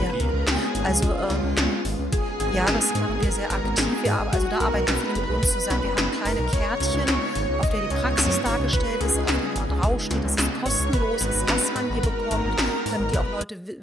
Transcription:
Already playing: analog synth pad C#3 G#3 B3 C#4 F4, string machine B4, analog synth lead B4
0.20 detuned saw bass C#2, string machine A#4, analog synth lead A#4, closed hi-hat
0.34 detuned saw bass C#2
0.47 detuned saw bass C#2, analog synth lead G#4, string machine G#4, snare, clap, closed hi-hat
0.75 detuned saw bass G#1, closed hi-hat
0.89 detuned saw bass C#2
1.02 detuned saw bass C#2, analog synth lead F4, string machine F4, kick, closed hi-hat
1.30 detuned saw bass C#2, snare, closed hi-hat
1.44 detuned saw bass C#2
1.57 detuned saw bass C#2, snare, clap, closed hi-hat
1.85 detuned saw bass G#1, open hi-hat
1.99 detuned saw bass C#2
2.12 detuned saw bass G#1, analog synth pad B3 D#4 F#4 A#4, string machine G#4, analog synth lead G#4, kick, closed hi-hat
2.40 detuned saw bass G#1, analog synth lead G#4, string machine G#4, closed hi-hat
2.54 detuned saw bass G#1
2.68 detuned saw bass G#1, snare, clap, closed hi-hat
2.95 detuned saw bass G#2, closed hi-hat
3.09 detuned saw bass G#1
3.23 detuned saw bass G#1, analog synth lead A#4, string machine A#4, kick, closed hi-hat
3.50 detuned saw bass G#1, closed hi-hat
3.64 detuned saw bass G#1
3.78 detuned saw bass G#1, string machine G#4, analog synth lead G#4, snare, clap, closed hi-hat
4.05 detuned saw bass G#2, open hi-hat
4.19 detuned saw bass G#1
4.33 detuned saw bass B1, analog synth pad B3, analog synth lead F#4, string machine F#4, kick, closed hi-hat
4.60 detuned saw bass B1, analog synth lead A#4, string machine A#4, closed hi-hat
4.74 detuned saw bass B1
4.88 detuned saw bass B1, analog synth lead B4, string machine B4, snare, clap, closed hi-hat
5.15 detuned saw bass F#1, closed hi-hat
5.29 detuned saw bass B1
5.43 detuned saw bass F#1, kick, closed hi-hat
5.70 detuned saw bass B1, snare, closed hi-hat
5.84 detuned saw bass F#1
5.98 detuned saw bass F#1, snare, clap, closed hi-hat
6.25 detuned saw bass F#1, analog synth lead A#4, string machine A#4, open hi-hat
6.39 detuned saw bass B1
6.53 detuned saw bass C#2, analog synth pad C#3 G#3 B3 F4, string machine C#5, analog synth lead C#5, kick, closed hi-hat
6.80 detuned saw bass C#2, closed hi-hat
6.94 detuned saw bass C#2
7.08 detuned saw bass C#2, snare, clap, closed hi-hat
7.35 detuned saw bass G#1, closed hi-hat
7.49 detuned saw bass C#2
7.63 detuned saw bass C#2, analog synth lead D#5, string machine D#5, kick, closed hi-hat
7.90 detuned saw bass C#2, analog synth lead C#5, string machine C#5, closed hi-hat
8.04 detuned saw bass C#2
8.18 detuned saw bass C#2, snare, clap, closed hi-hat
8.46 detuned saw bass G#1, open hi-hat
8.59 detuned saw bass C#2
8.73 detuned saw bass C#2, string machine B4, analog synth lead B4, kick, closed hi-hat
9.00 detuned saw bass C#2, analog synth lead G#4, string machine G#4, closed hi-hat
9.15 detuned saw bass C#2
9.28 detuned saw bass C#2, snare, clap, closed hi-hat
9.56 detuned saw bass G#1, closed hi-hat
9.69 detuned saw bass C#2
9.83 detuned saw bass C#2, kick, closed hi-hat
10.11 detuned saw bass C#2, snare, closed hi-hat
10.24 detuned saw bass C#2
10.38 detuned saw bass C#2, snare, clap, closed hi-hat
10.66 detuned saw bass G#1, string machine C#5, analog synth lead C#5, open hi-hat
10.79 detuned saw bass C#2
10.93 detuned saw bass G#1, analog synth pad B3 F#4 A#5, string machine B4, analog synth lead B4, kick, closed hi-hat
11.21 detuned saw bass G#1, closed hi-hat
11.35 detuned saw bass G#1
11.48 detuned saw bass G#1, snare, clap, closed hi-hat
11.76 detuned saw bass G#2, closed hi-hat
11.89 detuned saw bass G#1
12.03 detuned saw bass G#1, string machine A#4, analog synth lead A#4, kick, closed hi-hat
12.31 detuned saw bass G#1, closed hi-hat
12.45 detuned saw bass G#1
12.58 detuned saw bass G#1, snare, clap, closed hi-hat
12.86 detuned saw bass G#2, open hi-hat
13.00 detuned saw bass G#1
13.13 detuned saw bass B1, analog synth pad B3, analog synth lead B4, string machine B4, kick, closed hi-hat
13.41 detuned saw bass B1, closed hi-hat

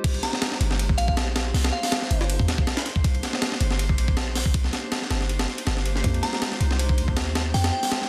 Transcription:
0.04 808-style bass C2, synth texture C5 C6, kick, crash, ride
0.14 ride
0.23 synth bell A#5, snare, ride
0.33 snare
0.42 snare, ride
0.52 snare
0.60 808-style bass G1, ride
0.71 snare
0.79 ride
0.89 kick
0.98 808-style bass A#1, synth bell F5, ride
1.08 synth bell F5, kick
1.17 snare, ride
1.36 snare, ride
1.54 808-style bass C2, snare, open hi-hat
1.64 snare, ride
1.72 synth bell F5
1.83 snare, open hi-hat
1.92 snare, ride
2.02 snare
2.11 808-style bass G1, ride
2.21 snare
2.30 ride
2.40 kick
2.48 snare, ride
2.58 kick
2.67 snare, ride
2.77 snare
2.86 snare, ride
2.96 kick
3.04 808-style bass C2, kick, ride
3.15 ride
3.23 snare, ride
3.33 snare
3.42 snare, ride
3.52 snare
3.60 808-style bass G1, ride
3.71 snare
3.79 ride
3.89 kick
3.98 808-style bass A#1, ride
4.08 kick
4.17 snare, ride
4.35 snare, open hi-hat
4.46 kick
4.54 808-style bass C2, kick, ride
4.64 snare
4.73 snare, ride
4.92 snare, ride
5.02 snare
5.10 808-style bass G1, snare, ride
5.21 snare
5.29 ride
5.39 snare, ride
5.48 ambient pad A#3 D4 D#4 G4 C5, snare
5.58 ride
5.67 808-style bass G1, snare, ride
5.77 snare
5.86 ride
5.96 snare
6.04 808-style bass F2, kick, ride
6.14 ride
6.23 synth bell A#5, snare, ride
6.33 snare
6.42 snare, ride
6.52 snare
6.60 808-style bass C2, ride
6.71 snare
6.79 ride
6.89 kick
6.98 808-style bass D#2, ride
7.08 kick
7.17 snare, ride
7.35 snare, ride
7.54 808-style bass F2, synth bell G5, snare, open hi-hat
7.64 synth bell G5, snare, ride
7.73 synth bell G5
7.83 snare, open hi-hat
7.92 snare, ride
8.02 snare

